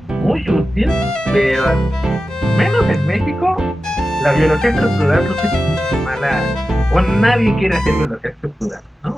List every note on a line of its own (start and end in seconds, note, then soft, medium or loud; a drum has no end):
0.09 0.47 C2 medium
0.09 0.30 C3 medium
0.09 0.31 G3 medium
0.09 0.31 B3 medium
0.09 0.31 E4 medium
0.09 0.31 G4 medium
0.47 0.85 B1 medium
0.47 0.59 C3 medium
0.47 0.59 G3 medium
0.47 0.59 B3 medium
0.47 0.59 E4 medium
0.47 0.59 G4 medium
0.86 1.10 D2 medium
0.86 1.08 C3 medium
0.86 1.08 G3 medium
0.86 1.08 B3 medium
0.86 1.08 E4 medium
0.86 1.08 G4 medium
0.86 1.03 E5 medium
1.02 1.17 F5 loud
1.12 1.29 E5 medium
1.12 muted upright bass stroke soft
1.25 1.63 C#2 medium
1.25 1.37 C3 medium
1.25 1.37 G3 medium
1.25 1.37 B3 medium
1.25 1.37 E4 medium
1.25 1.37 G4 medium
1.25 1.51 D5 medium
1.51 1.68 C5 medium
1.64 2.02 C2 medium
1.64 1.86 C3 medium
1.64 1.86 E3 medium
1.64 1.86 G3 medium
1.64 1.86 C4 medium
1.64 1.87 E4 medium
1.64 1.87 A4 medium
1.64 1.90 B4 medium
1.92 2.07 E4 medium
2.03 2.41 E2 medium
2.03 2.14 C3 medium
2.03 2.15 E3 medium
2.03 2.15 G3 medium
2.03 2.15 C4 medium
2.03 2.15 E4 medium
2.03 2.28 G4 medium
2.03 2.15 A4 medium
2.29 3.16 C5 loud
2.42 2.79 A2 medium
2.42 2.64 C3 medium
2.42 2.64 E3 medium
2.42 2.64 G3 medium
2.42 2.64 C4 medium
2.42 2.64 E4 medium
2.42 2.64 A4 medium
2.80 3.18 G2 medium
2.80 2.92 C3 medium
2.80 2.92 E3 medium
2.80 2.92 G3 medium
2.80 2.92 C4 medium
2.80 2.92 E4 medium
2.80 2.92 A4 medium
3.19 3.57 F2 medium
3.19 3.41 F3 medium
3.19 3.41 C4 medium
3.19 3.41 D4 medium
3.19 3.42 A4 medium
3.58 3.96 E2 medium
3.58 3.70 F3 medium
3.58 3.70 C4 medium
3.58 3.70 D4 medium
3.58 3.70 A4 medium
3.84 4.00 G#5 loud
3.97 4.35 D2 medium
3.97 4.19 F3 medium
3.97 4.19 C4 medium
3.97 4.19 D4 medium
3.97 4.19 A4 medium
3.97 4.63 A5 loud
4.35 4.74 C2 loud
4.35 4.47 F3 medium
4.35 4.47 C4 medium
4.35 4.47 D4 medium
4.35 4.47 A4 medium
4.61 4.78 G5 medium
4.74 5.13 G2 medium
4.74 4.96 C3 medium
4.74 4.96 F3 medium
4.74 4.96 C4 medium
4.74 4.96 D4 medium
4.74 4.96 G4 medium
4.74 5.02 F5 medium
5.00 5.16 A4 medium
5.13 5.52 F2 medium
5.13 5.25 C3 medium
5.13 5.25 F3 medium
5.13 5.25 C4 medium
5.13 5.25 D4 medium
5.13 5.25 G4 medium
5.13 5.40 C5 loud
5.38 5.56 F5 loud
5.51 5.90 E2 medium
5.51 5.74 C3 medium
5.51 5.74 F3 medium
5.51 5.74 C4 medium
5.51 5.74 D4 medium
5.51 5.74 G4 medium
5.51 5.79 E5 loud
5.77 5.95 C5 loud
5.91 6.29 D2 medium
5.91 6.02 C3 medium
5.91 6.03 F3 medium
5.91 6.03 C4 medium
5.91 6.03 D4 medium
5.91 6.03 G4 medium
5.91 6.18 A4 medium
6.16 6.33 B4 medium
6.30 6.68 C2 medium
6.30 6.52 C3 medium
6.30 6.52 E3 medium
6.30 6.52 A3 medium
6.30 6.52 E4 medium
6.30 6.52 A4 medium
6.30 6.55 C5 loud
6.56 6.72 E4 medium
6.69 7.07 B1 medium
6.69 6.80 C3 medium
6.69 6.80 E3 medium
6.69 6.80 A3 medium
6.69 6.81 E4 medium
6.69 6.96 G4 medium
6.69 6.80 A4 medium
6.95 7.47 B4 medium
7.07 7.45 A1 medium
7.07 7.29 C3 medium
7.07 7.29 E3 medium
7.07 7.29 A3 medium
7.07 7.29 E4 medium
7.07 7.30 A4 medium
7.46 7.84 C2 loud
7.46 7.58 C3 medium
7.46 7.58 E3 medium
7.46 7.58 A3 medium
7.46 7.58 E4 medium
7.46 7.58 A4 medium
7.72 7.87 B5 loud
7.86 8.05 D2 medium
7.86 8.05 D3 medium
7.86 8.05 A3 medium
7.86 8.05 C4 medium
7.86 8.05 F#4 medium
7.86 8.05 A4 medium
7.86 8.05 C6 loud